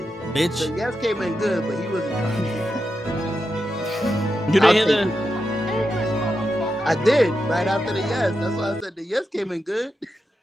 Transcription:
Already playing: E3 A3 E4 A4 C#5 E5 C#6
0.19 E1 E2 A3 E4 B4 B5
0.31 A4 A5
0.42 G#4 G#5
0.66 A3 E4 A4 A5
0.79 A4 A5
0.91 C#5 C#6
1.15 A1 A2 F#3 A3 B3 D#4 A4 B4 D#5 A5
1.38 C#5 C#6
1.62 A3 D#4 B4 B5
1.85 C#5 C#6
2.09 A1 A2 A3 B3 D#4 B4 F#5 F#6
2.22 E5 E6
2.33 D#5 D#6
2.56 C#5 C#6
2.68 B4 B5
2.80 D#5 D#6
3.04 G#1 G#2 E3 G#3 B3 E4 B4 E5 E6
3.16 G#5 G#6
3.27 E5 E6
3.52 G#3 E4 B4 B5
3.64 C#5 C#6
3.76 D#5 D#6
3.99 G#1 G#2 B3 E4 C#5 C#6
4.12 B4 B5
4.23 A4 A5
4.47 G#3 E4 B4 B5
4.60 B4 B5
4.71 D#4 D#5 D#6
4.94 A1 A2 F#3 C#4 F#4 A4 C#5 A5
5.42 B3 D#4 B4 B5
5.65 C#5 C#6
5.89 F#3 A3 C#4 F#4 C#5 F#5 F#6
6.00 E5 E6
6.13 D#5 D#6
6.37 F#3 A3 C#4 F#4 C#5 C#6
6.62 A4 A5
6.86 A1 A2 F#3 B3 D#4 B4 B5
7.35 C#5 C#6
7.61 D#5 D#6
7.85 G#1 G#2 G#3 B3 E4 B4 G#5 G#6
7.97 F#5 F#6
8.09 E5 E6
8.33 G#3 E4 G#4 B4 E5 E6

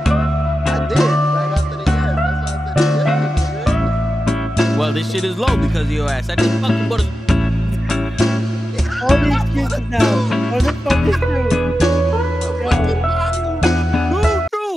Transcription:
Already playing: E5
0.06 D2 D3 A3 C4 F#4, kick, closed hi-hat
0.11 E5
0.66 D3 A3 C4 F#4, closed hi-hat
0.95 D3 A3 C4 F#4, closed hi-hat
0.99 D5, snare
1.56 kick, closed hi-hat
1.87 D2 D3 A3 C4 F#4 F#5, kick, closed hi-hat
2.17 F#5
2.47 closed hi-hat
2.76 D3 A3 C4 F#4 D5, closed hi-hat
2.80 snare
3.06 D3 A3 C4 F#4 F#5
3.37 kick, snare, closed hi-hat
3.66 A1 A2 G3 C#4 E4 E5, kick, closed hi-hat
4.27 A2 G3 C#4 E4, closed hi-hat
4.57 A2 G3 C#4 E4, snare, closed hi-hat
5.18 closed hi-hat
5.47 A1 A2 G3 C#4 E4, kick, closed hi-hat
6.08 closed hi-hat
6.38 A2 G3 C#4 E4, snare, closed hi-hat
6.68 A2 G3 C#4 E4
6.98 kick, closed hi-hat
7.28 A1 A2 G3 C#4 E4, kick, closed hi-hat
7.89 A2 G3 C#4 E4, closed hi-hat
8.18 A2 G3 C#4 E4, snare, closed hi-hat
8.78 kick, closed hi-hat
9.09 A1 A2 G3 C#4 E4, kick, closed hi-hat
9.70 closed hi-hat
9.98 A2 C#4 E4, snare, closed hi-hat
10.02 G3
10.30 A2 G3 C#4 E4
10.60 kick, snare, closed hi-hat
10.90 E1 E3 B3 D4 G#4, kick, closed hi-hat
11.22 B4
11.50 E3 B3 D4 G#4, closed hi-hat
11.80 E2 B3 D4 G#4 C#5, snare, closed hi-hat
12.13 B4
12.41 closed hi-hat
12.71 E1 E3 B3 D4 G#4 F#5, kick, closed hi-hat
13.04 E5
13.33 closed hi-hat
13.62 E2 B3 D4 G#4 F#5, snare, closed hi-hat
13.93 E3 B3 D4 G#4
14.23 E5, kick, snare, closed hi-hat

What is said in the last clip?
I did right after the yes. That's why I said the yes came in good. Well, this shit is low because of your ass. I just fucking bought a. all the excuses now. Oh, the fucking suit. My Yo. fucking volume, Dude,